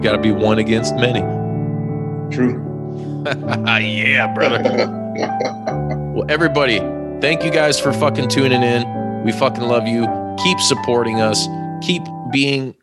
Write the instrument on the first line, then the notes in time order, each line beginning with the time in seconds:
grand piano
Already playing: D2 D3 A3
0.07 D3 F#4 D5
0.42 F#4 D5
0.78 D3 E5
0.82 G4
1.13 A1 F#5
1.18 A4
1.52 D3
1.89 A3
2.26 D3
2.65 F#3
3.05 D3
3.43 A2 G4 D5
3.83 C5
4.20 G5
4.56 G3 A3 C4 F#5
4.92 E5
5.29 G5
5.66 D2 F#5
5.70 C5
6.38 E5
6.73 D5
6.78 F#3 C4 D4
7.21 E5
7.29 D5
7.40 C5
7.49 D5
7.82 C#5
7.86 A2 G4
8.18 B4
8.53 G5
8.93 G3 A3 C#4
9.26 F#5
9.64 E5
10.03 G2 G5
10.07 D5
10.38 B5
10.77 A5
11.14 G5
11.18 E3 G3 D4
12.30 F#5